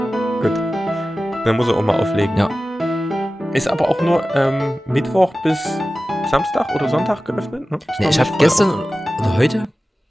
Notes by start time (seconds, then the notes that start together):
0.12 A2 A3 B3 B4 B5
0.43 E3 E4 E5
0.73 G3 G4 G5
0.87 E3 E4 E5
1.17 G3 G4 G5
1.32 E4 E5 E6
1.61 B3 B4 B5
1.91 E3 E4 E5
2.21 A3 A4 A5
2.50 B3 B4 B5
2.80 E3 E4 E5
3.10 G3 G4 G5
3.40 E3 G3 D4
3.69 A#4
3.84 B4
3.99 E3 G3 D4 C5
4.14 E5
4.30 D5
4.44 E5
4.60 A4
4.90 B2 A3 E4
5.34 A5
5.50 F#5
5.65 E3 G3 D4 G5
5.80 A5
5.95 B5
6.09 E3 G3 D4 G#5
6.24 A5
6.39 G#5
6.54 G5
6.69 F#5
6.79 D#5
6.83 B2 A3 E4 E5
6.98 A5
7.28 B2 A3 E4
7.89 F#5
7.99 E3 F#5
8.03 G3 D4 G5
8.18 A5
8.33 A#5
8.49 C6
8.62 B5
8.77 D5
8.92 F#5
9.06 A5
9.21 B2 A3 E4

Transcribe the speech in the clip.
Gut. Dann muss er auch mal auflegen. Ja. Ist aber auch nur ähm, Mittwoch bis Samstag oder Sonntag geöffnet. Ne? Nee, ich habe gestern oder heute